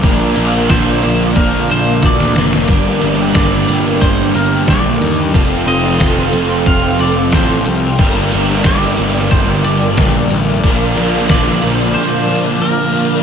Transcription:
<<
  \new Staff \with { instrumentName = "Analog synth pad" } { \time 4/4 \key g \minor \tempo 4 = 91 << { <bes' d'' d'''>1~ | <bes' d'' d'''>1 | <a' f'' c'''>1 | <bes' d'' d'''>1~ |
<bes' d'' d'''>1 | } \\ { f''1 | g''1~ | g''1~ | g''1 |
f''1 | } >> }
  \new Staff \with { instrumentName = "Clean electric guitar" } { \time 4/4 \key g \minor r4 c''4 bes'8 c''8 d''8. r16 | r4 d''4 c''8 bes'8 d''8. r16 | r8 ees''4 r8 f''8 d''8 c''8. r16 | r4 d''4 c''8 d''4 r8 |
r4 d''4 c''4 bes'8. r16 | }
  \new Staff \with { instrumentName = "Overdriven electric guitar" } { \time 4/4 \key g \minor <bes, d f bes d' bes'>1 | <g, d g bes d' bes'>1 | <f c' f' a'>1 | <g, d g bes d' bes'>1 |
<bes, d f bes d' bes'>1 | }
  \new Staff \with { instrumentName = "Distorted electric guitar" } { \clef bass \time 4/4 \key g \minor <bes, f bes>8 <f bes>8 <bes, f bes>8 <f bes>8 <bes, f bes>8 <f bes>8 <bes, f bes>8 <f bes>8 | <g, d g>8 <d g>8 <g, d g>8 <d g>8 <g, d g>8 <d g>8 <g, d g>8 <d g>8 | <f, c f>8 <c f>8 <f, c f>8 <c f>8 <f, c f>8 <c f>8 <f, c f>8 <c f>8 | <g, d g>8 <d g>8 <g, d g>8 <d g>8 <g, d g>8 <d g>8 <g, d g>8 <d g>8 |
<bes, f bes>8 <f bes>8 <bes, f bes>8 <f bes>8 <bes, f bes>8 <f bes>8 <bes, f bes>8 <f bes>8 | }
  \new Staff \with { instrumentName = "Picked electric bass" } { \clef bass \time 4/4 \key g \minor bes,,8 bes,,8 bes,,8 bes,,8 bes,,8 bes,,8 d,8 f,,8 | g,,8 g,,8 g,,8 g,,8 g,,8 g,,8 bes,,8 ees,8 | f,,8 f,,8 f,,8 f,,8 f,,8 f,,8 a,,8 c,8 | g,,8 g,,8 g,,8 g,,8 g,,8 g,,8 bes,,8 a,,8 |
bes,,8 bes,,8 bes,,8 bes,,8 r2 | }
  \new DrumStaff \with { instrumentName = "Drums" } \drummode { \time 4/4 <hh bd>8 hh8 <hh bd sn>8 hh8 <hh bd>8 hh8 <hh bd sn>16 sn16 <hh sn>16 sn16 | <hh bd>8 hh8 <hh bd sn>8 hh8 <hh bd>8 hh8 <hh bd sn>8 hh8 | <hh bd>8 hh8 <hh bd sn>8 hh8 <hh bd>8 hh8 <hh bd sn>8 hh8 | <hh bd>8 hh8 <hh bd sn>8 hh8 <hh bd>8 hh8 <hh bd sn>8 hh8 |
<hh bd>8 hh8 <hh bd sn>8 hh8 r4 r4 | }
>>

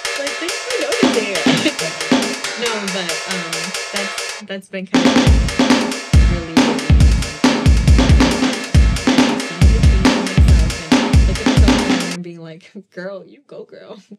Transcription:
\new DrumStaff \with { instrumentName = "Drums" } \drummode { \time 4/4 \tempo 4 = 138 cymr16 cymr16 cymr8 cymr8 cymr16 cymr16 cymr16 sn16 cymr8 cymr16 sn16 cymr16 cymr16 | cymr8 cymr16 sn16 cymr16 cymr16 cymr8 cymr8 cymr8 cymr8 cymr8 | cymr16 cymr16 cymr8 cymr8 cymr16 cymr16 r4 r16 sn16 sn16 sn16 | <bd cymr>8 cymr16 sn16 <cymr sn>16 cymr16 cymr8 <bd cymr>4 <cymr sn>8 cymr16 bd16 |
<bd cymr>16 cymr16 cymr8 <cymr sn>8 <bd cymr>16 cymr16 <bd cymr>16 sn16 <bd cymr>16 sn16 cymr16 sn16 cymr16 cymr16 | <bd cymr>8 cymr16 sn16 <cymr sn>16 cymr16 cymr8 <bd cymr>8 <bd cymr>8 <cymr sn>8 cymr16 bd16 | <bd cymr>16 cymr16 cymr8 <cymr sn>8 <bd cymr>8 cymr16 sn16 <bd cymr>16 sn16 cymr16 sn16 cymr16 cymr16 | }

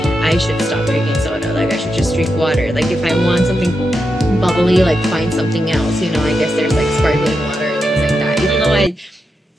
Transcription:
<<
  \new Staff \with { instrumentName = "Alto saxophone" } { \time 4/4 \key a \mixolydian \tempo 4 = 108 a'8 cis''8 b'8 cis''4 r4. | r4. b'4 r8 fis'4 | a'8 cis''4 r4. b'4 | a'4 cis''4 d''4 d''4 | }
  \new Staff \with { instrumentName = "FM electric piano" } { \time 4/4 \key a \mixolydian <cis' e' a' cis''>4 r8 <cis' e' a' cis''>4 r16 <cis' e' a' e''>8. <b d' g' a' b'>8~ | <b d' g' a' b'>4 r8 <b d' g' b'>4 r16 <b d' g' b'>8. <a cis' e' a'>8~ | <a cis' e' a'>4 r8 <a cis' e' a'>8 r16 <a cis' e' a'>8 r16 <a cis' e' a'>8 r8 | <a d' fis' a'>4. r4 <a d' fis' a'>8. r16 <a d' fis' b'>16 r16 | }
  \new Staff \with { instrumentName = "FM electric piano" } { \clef bass \time 4/4 \key a \mixolydian a,4. r2 g,8~ | g,4 r2 r8 a,8~ | a,4 r2. | d4. r2 r8 | }
  \new Staff \with { instrumentName = "Fingered electric bass" } { \clef bass \time 4/4 \key a \mixolydian a,,8 a,,8 r16 a,,16 a,8. r16 a,,8 r16 a,,16 g,,16 fis,,16 | g,,16 r8 a,,16 g,,8 a,,8 b,,8 g,,8 b,,8 a,,8 | a,,8 a,,8 r16 a,,16 a,8 r16 a,,8 r16 a,,8 r8 | d,8 r16 d16 d,8 r8. d,16 d8 d,8 cis,8 | }
  \new DrumStaff \with { instrumentName = "Drums" } \drummode { \time 4/4 <hh bd>8 <hh bd>8 <hh sn>8 hh8 <hh bd>8 hh8 <hh sn>8 <hh bd>8 | hh8 <hh bd>8 <hh sn>8 hh8 hh8 hh8 <hh sn>8 <hh bd>8 | hh8 <hh bd>8 <hh sn>8 hh8 r16 <cymc bd sn>8. <cymc bd sn>4 | <cymc hh bd>8 <hh bd>8 <hh sn tamb>8 hh8 hh8 hh8 <hh sn tamb>8 hh8 | }
>>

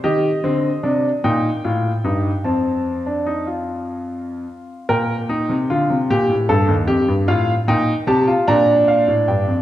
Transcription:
<<
  \new Staff \with { instrumentName = "Grand piano" } { \time 6/8 \key bes \major \tempo 4. = 50 << { ees''4. g''4. | a''2~ a''8 r8 | g''2. | f''8 g''8 a''8 bes''8 f''8 g''8 | } \\ { g'8 c'8 d'8 ees'8 f'8 ees'8 | c'8. d'16 ees'16 f'4.~ f'16 | bes'8 ees'8 f'8 g'8 a'8 g'8 | f'8 ees'8 g'16 f'16 d'4. | } >> }
  \new Staff \with { instrumentName = "Grand piano" } { \clef bass \time 6/8 \key bes \major ees8 d8 c8 bes,8 a,8 g,8 | f,2~ f,8 r8 | bes,8. c16 d16 c16 bes,16 a,16 g,16 ees,16 f,16 g,16 | a,8 bes,8 c8 bes,8. a,16 g,16 f,16 | }
>>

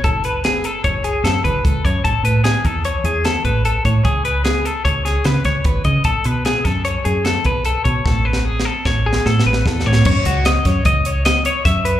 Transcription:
<<
  \new Staff \with { instrumentName = "Clean electric guitar" } { \time 5/4 \key fis \dorian \tempo 4 = 150 a'8 b'8 gis'8 a'8 cis''8 gis'8 a'8 b'8 a'8 cis''8 | a'8 b'8 gis'8 a'8 cis''8 gis'8 a'8 b'8 a'8 cis''8 | gis'8 b'8 gis'8 a'8 cis''8 gis'8 b'8 cis''8 b'8 dis''8 | a'8 b'8 gis'8 a'8 cis''8 gis'8 a'8 b'8 a'8 cis''8 |
a'8 b'8 gis'8 a'8 cis''8 gis'8 a'8 b'8 a'8 cis''8 | cis''8 fis'8 dis''8 cis''8 dis''8 cis''8 dis''8 cis''8 e''8 b'8 | }
  \new Staff \with { instrumentName = "Fingered electric bass" } { \clef bass \time 5/4 \key fis \dorian fis,,2 fis,,4 fis,8 fis,,8 cis,8 fis,8 | a,,16 r16 a,4 e,4 e,4 a,,4 a,8 | cis,2 cis,4 cis8 cis,8 gis,,8 cis8 | b,,16 r16 b,4 fis,4 fis,4 b,,4 b,8 |
a,,2 a,,4 a,8 a,,8 e,8 a,8 | fis,8 cis,4 fis,8 cis,2 fis,4 | }
  \new DrumStaff \with { instrumentName = "Drums" } \drummode { \time 5/4 <hh bd>8 hh8 <hh sn>8 hh8 <hh bd>8 hh8 <hh sn>8 <hh bd>8 <hh bd>8 <hh bd>8 | <hh bd>8 hh8 <hh sn>8 <hh bd>8 hh8 hh8 <hh sn>8 <hh bd>8 hh8 <hh bd>8 | <hh bd>8 hh8 <hh sn>8 hh8 <hh bd>8 <hh sn>8 <hh sn>8 <hh bd sn>8 <hh bd>8 <hh bd>8 | <hh bd>8 hh8 <hh sn>8 <hh bd sn>8 hh8 hh8 <hh sn>8 <hh bd>8 hh8 <hh bd>8 |
\tuplet 3/2 { <bd sn>8 r8 sn8 r8 sn8 r8 <bd sn>8 r8 sn8 sn8 sn8 sn8 <bd sn>8 sn8 sn8 } | <cymc bd>8 hh8 <hh sn>8 <hh bd sn>8 <hh bd>8 hh8 <hh sn>8 hh8 <hh bd sn>8 hh8 | }
>>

